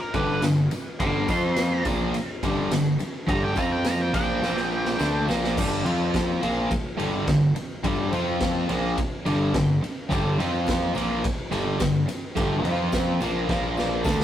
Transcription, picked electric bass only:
0.14 0.41 G1 medium
0.43 0.70 G1 medium
0.72 muted picked electric bass stroke soft
1.00 1.27 G1 loud
1.29 1.82 F2 loud
1.86 2.13 A#1 medium
2.14 muted picked electric bass stroke soft
2.43 2.70 G1 loud
2.71 2.98 G1 medium
3.00 muted picked electric bass stroke soft
3.28 3.55 G1 loud
3.57 4.10 F2 loud
4.14 4.41 A#1 medium
4.42 4.95 A#1 loud
5.01 5.27 D2 loud
5.28 5.55 A#1 medium
5.57 5.83 G1 medium
5.85 6.38 F2 loud
6.42 6.69 A#1 medium
6.71 muted picked electric bass stroke soft
6.99 7.25 G1 medium
7.28 7.54 G1 medium
7.55 muted picked electric bass stroke soft
7.84 8.10 G1 loud
8.12 8.65 F2 loud
8.70 8.96 A#1 medium
8.98 muted picked electric bass stroke soft
9.26 9.52 G1 medium
9.54 9.80 G1 medium
10.11 10.37 G1 loud
10.38 10.91 F2 loud
10.96 11.22 A#1 loud
11.24 muted picked electric bass stroke soft
11.52 11.78 G1 medium
11.81 12.06 G1 medium
12.08 muted picked electric bass stroke soft
12.37 12.63 G1 loud
12.65 13.17 F2 medium
13.20 13.47 A#1 medium
13.49 14.02 A#1 medium
14.05 14.24 D2 medium

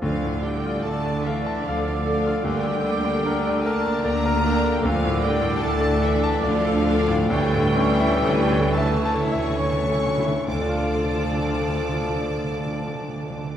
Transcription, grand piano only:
0.02 2.40 D2 medium
0.24 0.57 A2 medium
0.43 0.76 D4 medium
0.66 0.98 F4 medium
0.87 1.18 A4 medium
1.06 1.38 D5 medium
1.26 1.58 F5 medium
1.46 1.78 A5 medium
1.68 1.99 F5 medium
1.88 2.18 D5 medium
2.06 2.37 A4 medium
2.27 2.45 F4 medium
2.45 4.79 D2 medium
2.65 2.96 D3 medium
2.85 3.16 D4 medium
3.05 3.36 D3 medium
3.26 3.57 A#4 medium
3.47 3.77 D5 medium
3.66 3.96 A#4 medium
3.86 4.16 A#5 medium
4.04 4.35 D5 medium
4.26 4.56 A#4 medium
4.45 4.75 D4 medium
4.64 4.83 D3 medium
4.85 7.28 D2 medium
5.05 5.35 A2 medium
5.25 5.55 D4 medium
5.42 5.74 A2 medium
5.63 5.95 A4 medium
5.81 6.14 D5 medium
6.02 6.35 A4 medium
6.24 6.57 A5 loud
6.44 6.77 D5 medium
6.65 6.99 A4 loud
6.87 7.22 D4 medium
7.08 7.30 A2 medium
7.30 8.22 D2 medium
7.54 7.91 A2 medium
7.75 8.15 C#4 medium
8.00 8.40 E4 medium
8.26 8.67 A4 medium
8.52 8.94 C#5 medium
8.77 9.20 E5 medium
9.06 9.50 A5 medium
9.32 9.78 E5 medium
9.59 10.08 C#5 medium
9.90 10.36 A4 medium
10.19 10.47 E4 medium
10.48 13.50 D2 medium
10.55 13.57 D3 medium
10.62 13.57 D4 medium
10.69 13.57 F4 medium
10.76 13.57 A4 medium
10.83 13.57 F5 medium

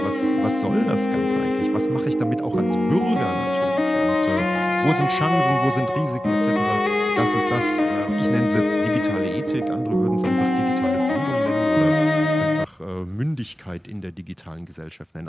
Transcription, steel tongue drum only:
0.00 0.37 A#4 medium
0.23 0.54 D#4 medium
0.38 0.85 F5 medium
0.68 1.00 G#3 medium
0.86 1.31 A#4 medium
1.16 1.29 G#4 medium
1.30 1.78 G#4 medium
1.61 1.92 D#4 medium
1.78 2.23 A#4 medium
2.08 2.39 D#4 medium
2.23 2.70 F5 medium
2.54 3.50 F#3 loud
2.54 2.85 F#4 medium
2.70 3.16 G#5 medium
3.01 3.15 F#5 medium
3.16 3.63 F#5 medium
3.47 3.78 C#5 medium
3.63 4.08 G#5 medium
3.94 4.25 C#5 medium
4.08 4.55 C6 medium
4.39 4.70 F#3 medium
4.56 5.01 G#5 medium
4.86 5.01 F#5 medium
5.02 5.48 F#5 medium
5.33 5.63 C#5 medium
5.49 5.94 G#5 medium
5.80 6.10 C#5 medium
5.95 6.41 C6 medium
6.25 7.19 G#3 medium
6.41 6.86 A#4 medium
6.71 6.86 G#4 medium
6.87 7.33 G#4 medium
7.17 7.47 D#4 medium
7.34 7.78 A#4 medium
7.64 7.94 D#4 medium
7.78 8.25 F5 medium
8.09 9.03 G#3 medium
8.25 8.70 A#4 medium
8.55 8.68 G#4 medium
8.69 9.16 G#4 medium
9.00 9.31 D#4 medium
9.17 9.62 A#4 medium
9.47 9.78 D#4 medium
9.62 10.08 F5 medium
9.92 10.87 F#3 medium
9.92 10.23 F#4 medium
10.08 10.53 G#5 medium
10.38 10.52 F#5 medium
10.54 11.00 F#5 medium
10.84 11.15 C#5 medium
11.00 11.45 G#5 medium
11.31 11.61 C#5 medium
11.46 11.92 C6 medium
11.76 12.64 D#3 medium
11.76 12.07 D#4 medium
11.92 12.37 F5 medium
12.23 12.36 D#5 medium
12.37 12.64 D#5 medium

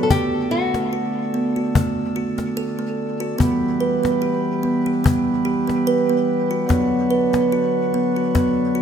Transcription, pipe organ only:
0.00 3.35 D3 medium
0.10 3.36 A3 medium
3.39 6.66 E3 medium
3.39 6.66 G3 medium
3.39 6.66 B3 medium
6.69 8.82 D3 medium
6.69 8.82 F#3 medium
6.69 8.82 B3 medium

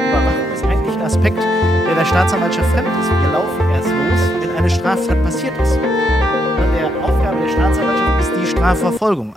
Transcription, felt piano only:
0.00 0.90 A#3 loud
0.00 0.13 D#4 loud
0.00 0.63 G4 loud
0.13 0.37 D#4 loud
0.39 0.62 D#4 medium
0.63 0.87 G4 loud
0.88 1.11 A3 loud
1.12 1.36 F4 medium
1.37 1.61 A3 loud
1.62 1.86 F4 loud
1.87 2.11 F4 medium
2.12 2.35 A4 medium
2.37 2.60 A3 loud
2.61 2.85 F4 medium
2.86 3.10 A3 loud
3.11 3.34 F4 loud
3.36 3.59 F4 medium
3.60 3.84 A4 loud
3.85 4.09 A3 loud
4.10 4.34 A3 medium
4.34 4.58 F4 loud
4.60 4.83 A4 medium
4.84 5.08 A#3 loud
5.09 5.33 D#4 loud
5.34 5.58 D#4 medium
5.59 5.82 G4 loud
5.83 6.07 A#3 loud
6.08 6.32 D#4 medium
6.33 6.57 A#3 medium
6.58 6.81 D#4 loud
6.83 7.07 D#4 medium
7.07 7.31 G4 loud
7.32 7.56 A#3 loud
7.57 7.81 D#4 medium
7.82 8.06 A#3 loud
8.07 8.30 D#4 loud
8.32 8.55 D#4 medium
8.56 8.80 G4 loud
8.82 8.97 A#3 loud

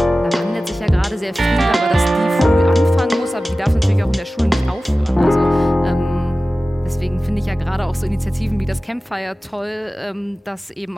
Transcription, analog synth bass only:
0.00 0.20 F1 medium
0.70 0.78 G#1 soft
0.89 1.00 G#1 medium
1.39 1.67 A#1 medium
2.42 2.99 F2 medium
3.48 3.56 D#2 soft
3.68 3.79 D#2 medium
3.83 4.00 G2 medium
4.04 4.15 C2 medium
4.39 4.50 D#2 medium
4.53 4.69 C2 medium
4.88 5.04 D2 medium
5.08 5.19 C2 medium
5.22 8.76 F1 medium

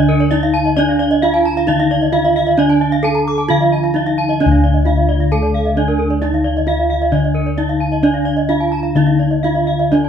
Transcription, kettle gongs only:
0.00 1.18 D3 medium
0.32 0.40 D#4 soft
0.77 2.09 D4 medium
1.23 1.31 D#4 soft
1.69 3.00 D3 medium
2.14 2.22 D#4 soft
2.59 3.91 D4 medium
3.05 3.13 D#4 soft
3.50 4.82 D3 medium
3.95 4.03 D#4 soft
4.41 5.73 D4 medium
4.46 7.11 D2 loud
4.86 4.94 D#4 soft
5.76 5.84 D#4 soft
6.22 6.65 D#4 medium
6.67 6.75 D#4 soft
7.12 8.45 D3 medium
7.57 7.65 D#4 soft
8.03 9.39 D4 medium
8.49 8.57 D#4 medium
8.95 10.08 D3 medium
9.44 9.52 D#4 soft
9.92 10.08 D4 medium

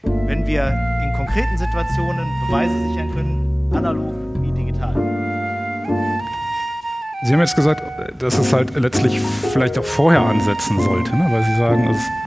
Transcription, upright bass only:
0.06 0.64 G1 medium
0.67 1.25 A#1 medium
1.28 1.86 A1 medium
1.90 2.48 C2 medium
2.50 3.09 D#2 medium
3.12 3.70 C#2 medium
3.73 4.31 G#1 medium
4.35 4.93 F1 medium

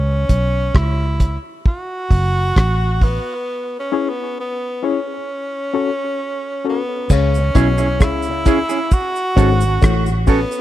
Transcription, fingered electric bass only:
0.00 0.25 C#2 loud
0.30 0.70 B1 medium
0.75 1.36 C#2 medium
2.11 2.51 F#1 medium
2.56 3.18 A1 loud
7.10 7.50 C#2 loud
7.55 8.01 B1 medium
8.01 8.62 C#2 medium
9.37 9.77 G#1 loud
9.83 10.44 A1 loud

